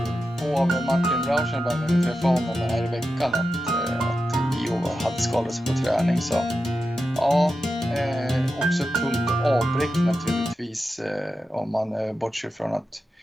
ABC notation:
X:1
M:4/4
L:1/16
Q:"Swing 16ths" 1/4=91
K:Bb
V:1 name="Felt piano"
z4 f'2 e'2 f'6 z2 | z4 f'2 e'2 c'2 b4 z2 | z16 | z4 g'2 f'2 d'2 c'4 z2 |]
V:2 name="Steel-string acoustic guitar" clef=bass
B,,2 E, F, B, F, B, B,, B,,2 E, F, B, F, B, B,, | B,,2 C, D, F, D, B, B,, B,,2 C, D, F, D, B, B,, | B,,2 C, D, F, D, B, B,, B,,2 C, D, F, D, B, B,, | B,,2 C, D, F, D, B, B,, B,,2 C, D, F, D, B, B,, |]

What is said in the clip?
på av Martin Rauschenberg när vi träffade honom här i veckan att, att Io hade skadat sig på träning. Så ja, eh, också ett tungt avbräck naturligtvis eh, om man eh, bortser från att